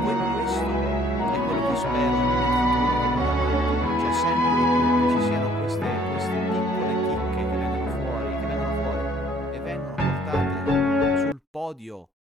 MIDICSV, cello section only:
0, 0, Header, 1, 2, 480
1, 0, Start_track
1, 0, Key_signature, 3, "minor"
1, 0, Tempo, 661521
1, 1346, Time_signature, 3, 2, 24, 8
1, 4712, Tempo, 692841
1, 8055, End_track
2, 0, Start_track
2, 0, Title_t, "Cello section"
2, 0, Program_c, 0, 48
2, 0, Note_on_c, 0, 58, 77
2, 380, Note_off_c, 0, 58, 0
2, 392, Note_on_c, 0, 56, 75
2, 859, Note_off_c, 0, 56, 0
2, 865, Note_on_c, 0, 58, 85
2, 985, Note_off_c, 0, 58, 0
2, 991, Note_on_c, 0, 59, 76
2, 1108, Note_off_c, 0, 59, 0
2, 1110, Note_on_c, 0, 61, 84
2, 1226, Note_on_c, 0, 58, 78
2, 1228, Note_off_c, 0, 61, 0
2, 1344, Note_on_c, 0, 59, 79
2, 1346, Note_off_c, 0, 58, 0
2, 2290, Note_off_c, 0, 59, 0
2, 2313, Note_on_c, 0, 61, 94
2, 2781, Note_on_c, 0, 59, 85
2, 2788, Note_off_c, 0, 61, 0
2, 3726, Note_off_c, 0, 59, 0
2, 3750, Note_on_c, 0, 56, 72
2, 3989, Note_off_c, 0, 56, 0
2, 4226, Note_on_c, 0, 54, 70
2, 4565, Note_off_c, 0, 54, 0
2, 4595, Note_on_c, 0, 56, 70
2, 4715, Note_off_c, 0, 56, 0
2, 4718, Note_on_c, 0, 57, 75
2, 5185, Note_off_c, 0, 57, 0
2, 5187, Note_on_c, 0, 54, 66
2, 5667, Note_on_c, 0, 52, 55
2, 5669, Note_off_c, 0, 54, 0
2, 6887, Note_off_c, 0, 52, 0
2, 7139, Note_on_c, 0, 42, 77
2, 7194, Note_off_c, 0, 42, 0
2, 7373, Note_on_c, 0, 42, 72
2, 7428, Note_off_c, 0, 42, 0
2, 7604, Note_on_c, 0, 42, 75
2, 7660, Note_off_c, 0, 42, 0
2, 7845, Note_on_c, 0, 42, 64
2, 7900, Note_off_c, 0, 42, 0
2, 8055, End_track
0, 0, End_of_file